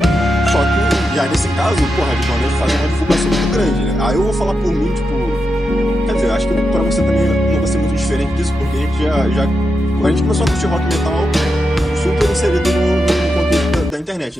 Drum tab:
RD |x-x-x-x-x-x-----|----------------|----------------|----------------|
HH |----------------|----------------|----------------|x-x-x-x-x-x-x-xx|
SD |----o-------o-oo|----------------|----------------|----o-------o-o-|
BD |o-----o-o-------|----------------|----------------|o-----o-o------o|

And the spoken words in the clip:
Uhum. Só que, e aí nesse caso, porra, as bandas fazem uma divulgação muito grande, né? Aí eu vou falar por mim, tipo. Quer dizer, acho que pra você também não vai ser muito diferente disso, porque a gente já, já a gente começou a curtir rock metal super inserido no, no, no contexto da, da, internet.